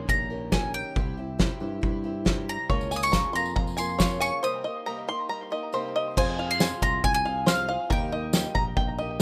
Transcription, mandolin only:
0.09 0.50 A#5 medium
0.52 0.74 G#5 medium
0.74 2.01 G5 medium
2.49 2.96 A#5 medium
2.96 3.03 D#6 medium
3.03 3.35 C#6 medium
3.35 3.78 A#5 medium
3.78 4.21 C6 medium
4.22 4.43 C#6 loud
4.44 5.70 D#6 medium
6.18 6.48 G#5 medium
6.51 6.82 C6 loud
6.83 7.04 A#5 medium
7.04 7.13 G#5 loud
7.14 7.48 G#5 medium
7.48 7.92 F5 medium
7.92 8.32 G5 medium

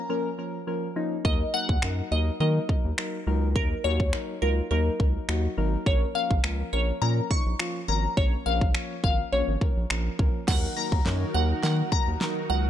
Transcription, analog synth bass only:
1.25 1.44 D#2 loud
1.69 1.78 D#2 medium
1.83 2.02 F#2 medium
2.11 2.30 D#2 medium
2.40 2.59 D#3 loud
2.85 2.93 D#2 medium
3.27 3.57 C#2 medium
3.56 3.75 D#2 loud
3.85 4.14 D#2 medium
4.42 4.61 C#2 medium
4.71 4.90 D#2 loud
5.00 5.19 C#2 medium
5.29 5.48 D#2 medium
5.58 5.77 G#1 medium
5.86 6.05 A#1 loud
6.31 6.40 A#1 loud
6.44 6.63 C#2 medium
6.73 6.92 A#1 medium
7.02 7.21 A#2 loud
7.46 7.55 A#1 medium
7.88 8.07 G#1 medium
8.17 8.36 A#1 loud
8.46 8.75 A#1 medium
9.04 9.23 G#1 medium
9.33 9.43 A#1 medium
9.48 9.57 G#1 medium
9.77 9.86 A#1 medium
9.90 10.09 A#1 medium
10.19 10.29 C#2 loud
10.48 10.67 D#2 loud
10.92 11.01 D#2 medium
11.06 11.25 F#2 medium
11.35 11.53 D#2 medium
11.63 11.82 D#3 loud
12.07 12.16 D#2 medium
12.50 12.70 C#2 medium

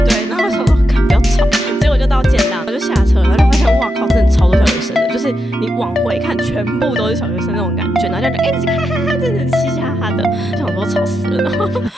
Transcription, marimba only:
0.38 0.44 E4 medium
0.38 0.45 F4 medium
0.53 0.64 A3 medium
0.53 0.64 C4 medium
0.53 0.65 E4 medium
0.53 0.65 F4 medium
0.96 1.07 A#3 medium
0.96 1.07 D4 medium
0.96 1.08 F4 medium
0.96 1.08 G4 medium
1.53 1.59 F4 medium
1.53 1.59 G4 medium
1.67 1.79 A#3 medium
1.67 1.79 D4 medium
1.67 1.79 F4 medium
1.67 1.79 G4 medium
2.10 2.16 F4 medium
2.10 2.16 G4 medium
2.24 2.36 A#3 medium
2.24 2.36 D4 medium
2.24 2.36 F4 medium
2.24 2.36 G4 medium
2.67 2.73 F4 medium
2.67 2.73 G4 medium
2.81 2.93 A#3 medium
2.81 2.93 D4 medium
2.81 2.93 F4 medium
2.81 2.93 G4 medium
3.24 3.36 A#3 medium
3.24 3.36 C4 medium
3.24 3.36 E4 medium
3.24 3.36 G4 medium
3.81 3.87 E4 medium
3.81 3.88 G4 medium
3.95 4.07 A#3 medium
3.95 4.07 C4 medium
3.95 4.07 E4 medium
3.95 4.08 G4 medium
4.38 4.44 E4 medium
4.38 4.45 G4 medium
4.53 4.64 A#3 medium
4.53 4.64 C4 medium
4.53 4.65 E4 medium
4.53 4.65 G4 medium
4.95 5.01 E4 medium
4.95 5.02 G4 medium
5.10 5.21 A#3 medium
5.10 5.22 C4 medium
5.10 5.22 E4 medium
5.10 5.22 G4 medium
5.25 5.67 A#2 medium
5.53 5.64 A#3 medium
5.53 5.64 C4 medium
5.53 5.65 D4 medium
5.53 5.65 F4 medium
5.82 6.24 F2 medium
6.10 6.16 D4 medium
6.10 6.16 F4 medium
6.24 6.36 A#3 medium
6.24 6.36 C4 medium
6.24 6.36 D4 medium
6.24 6.36 F4 medium
6.39 6.81 A#2 medium
6.67 6.79 A#3 medium
6.67 6.79 C4 medium
6.67 6.79 D4 medium
6.67 6.79 F4 medium
6.96 7.38 F2 medium
7.24 7.30 D4 medium
7.24 7.30 F4 medium
7.38 7.50 A#3 medium
7.38 7.50 C4 medium
7.38 7.50 D4 medium
7.38 7.50 F4 medium
7.53 7.95 F2 medium
7.81 7.93 A3 medium
7.81 7.93 C4 medium
7.81 7.93 E4 medium
7.81 7.93 F4 medium
8.10 8.53 C3 medium
8.38 8.44 E4 medium
8.38 8.45 F4 medium
8.53 8.64 A3 medium
8.53 8.64 C4 medium
8.53 8.65 E4 medium
8.53 8.65 F4 medium
8.67 9.10 F2 medium
8.95 9.07 A3 medium
8.95 9.07 C4 medium
8.95 9.07 E4 medium
8.95 9.08 F4 medium
9.24 9.67 C3 medium
9.52 9.58 E4 medium
9.52 9.59 F4 medium
9.67 9.79 A3 medium
9.67 9.79 C4 medium
9.67 9.79 E4 medium
9.67 9.79 F4 medium
9.82 10.24 G2 medium
10.10 10.21 G3 medium
10.10 10.22 A#3 medium
10.10 10.22 D4 medium
10.10 10.22 F4 medium
10.39 10.81 G2 medium
10.67 10.73 D4 medium
10.67 10.73 F4 medium
10.81 10.93 G3 medium
10.81 10.93 A#3 medium
10.81 10.93 D4 medium
10.81 10.93 F4 medium
10.96 11.39 G2 medium
11.24 11.36 G3 medium
11.24 11.36 A#3 medium
11.24 11.36 D4 medium
11.24 11.36 F4 medium
11.53 11.88 G2 medium
11.81 11.87 D4 medium
11.81 11.88 F4 medium

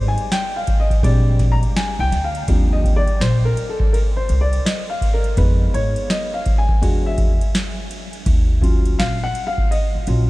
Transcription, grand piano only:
0.00 0.63 G3 medium
0.00 0.64 G#3 soft
0.00 0.64 D#4 medium
0.08 0.33 G#5 medium
0.32 0.56 G5 loud
0.56 0.81 F5 medium
0.80 1.05 D#5 medium
1.03 2.08 G3 medium
1.03 2.08 G#3 medium
1.03 2.08 C4 medium
1.03 2.09 D4 medium
1.03 1.53 D5 medium
1.52 1.57 A#5 medium
1.76 2.01 G#5 medium
2.00 2.25 G5 loud
2.24 2.69 F5 medium
2.48 5.33 F3 medium
2.48 5.33 G3 medium
2.48 5.34 C4 soft
2.48 5.34 D4 medium
2.73 2.95 D#5 medium
2.96 3.21 D5 medium
3.21 3.46 C5 medium
3.45 3.70 A#4 medium
3.69 3.94 A4 medium
3.93 3.98 A#4 medium
4.16 4.42 C5 medium
4.41 4.66 D5 medium
4.66 4.90 D#5 medium
4.90 5.14 F5 medium
5.14 5.36 A#4 medium
5.37 6.78 G#3 medium
5.37 6.78 B3 soft
5.37 6.78 D#4 medium
5.37 5.75 B4 medium
5.74 6.11 C#5 medium
6.10 6.32 D#5 medium
6.34 6.59 F5 medium
6.58 7.08 G#5 medium
6.81 7.34 G#3 medium
6.81 7.34 D4 soft
6.81 7.34 F#4 medium
7.06 8.11 E5 medium
8.61 9.14 F#3 medium
8.61 9.15 C#4 medium
8.61 9.15 F4 medium
8.99 9.24 F5 loud
9.23 9.48 F#5 loud
9.47 9.69 F5 loud
9.71 10.30 D#5 loud
10.07 10.30 F#3 soft
10.07 10.30 C#4 soft
10.07 10.30 F4 medium

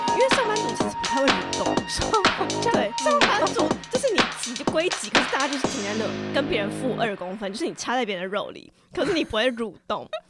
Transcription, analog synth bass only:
0.08 0.16 G#1 loud
0.45 0.74 G#1 medium
0.80 0.89 G#2 loud
1.29 1.59 F#1 medium
1.65 1.73 G#1 loud
2.01 2.10 G#1 loud
2.38 2.68 G#1 medium
2.74 2.82 G#2 loud
3.22 3.53 F#1 medium
3.59 3.67 G#1 loud
5.64 7.05 G#1 loud

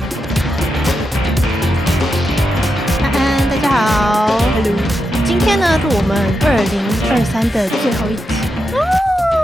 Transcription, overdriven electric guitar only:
0.01 muted overdriven electric guitar stroke medium
0.15 0.28 D2 medium
0.15 0.29 A2 medium
0.29 0.43 D2 medium
0.29 0.44 A2 medium
0.45 0.56 D2 medium
0.45 0.57 A2 medium
0.58 1.00 D2 medium
0.58 1.00 A2 medium
0.58 1.01 D3 loud
1.01 muted overdriven electric guitar stroke medium
1.14 1.28 C3 medium
1.14 1.29 G3 loud
1.29 1.42 D2 medium
1.29 1.41 A2 medium
1.42 1.85 A2 loud
1.42 1.85 E3 loud
1.42 1.85 A3 loud
1.86 1.99 G2 medium
1.86 2.00 D3 loud
2.00 2.28 F2 medium
2.00 2.28 C3 medium
2.00 2.29 F3 medium
2.28 2.55 G2 loud
2.28 2.56 D3 loud
2.28 2.55 G3 loud
2.55 2.98 C3 medium
2.55 2.99 G3 loud
2.55 2.99 C4 loud
2.98 3.13 D2 medium
2.98 3.13 A2 medium
3.13 3.54 C3 medium
3.13 3.55 G3 medium
3.13 3.56 C4 loud
3.54 3.69 G2 medium
3.54 3.69 D3 loud
3.70 3.82 A#2 medium
3.70 3.84 F3 loud
3.84 3.97 A#2 medium
3.84 3.98 F3 medium
3.99 4.22 A#2 medium
3.99 4.23 F3 medium
4.41 4.55 G3 medium
4.41 4.55 D4 loud
4.55 muted overdriven electric guitar stroke medium
4.69 4.82 A#2 medium
4.69 4.83 F3 medium
4.84 4.97 A#2 medium
4.84 4.97 F3 medium
4.98 5.11 A#2 medium
4.98 5.11 F3 medium
5.12 5.54 A#2 loud
5.12 5.55 F3 loud
5.12 5.56 A#3 loud
5.55 muted overdriven electric guitar stroke medium
5.69 5.83 G2 medium
5.69 5.84 D3 loud
5.84 5.97 A#2 medium
5.84 5.97 F3 medium
5.98 6.11 A#2 medium
5.98 6.12 F3 medium
6.12 6.25 A#2 medium
6.12 6.25 F3 medium
6.26 6.40 A#2 medium
6.26 6.41 F3 medium
6.41 6.55 A#2 medium
6.41 6.55 F3 loud
6.56 6.70 A#2 medium
6.56 6.71 F3 medium
6.71 muted overdriven electric guitar stroke medium
6.85 7.00 A#2 medium
6.85 7.00 F3 medium
7.01 7.14 A#3 medium
7.01 7.15 F4 loud
7.14 7.37 A#2 medium
7.14 7.37 F3 medium
7.57 muted overdriven electric guitar stroke medium
7.71 7.85 G3 medium
7.71 7.85 D4 loud
7.85 7.98 A#2 medium
7.85 7.99 F3 medium
7.99 8.23 A#2 medium
7.99 8.23 F3 medium
8.29 8.41 D2 medium
8.29 8.41 A2 loud
8.42 8.55 D2 medium
8.42 8.56 A2 medium
8.57 8.80 D2 medium
8.57 8.80 A2 medium

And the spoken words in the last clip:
安安，大家好。Hello，今天呢，是我们二零二三的最后一集哦。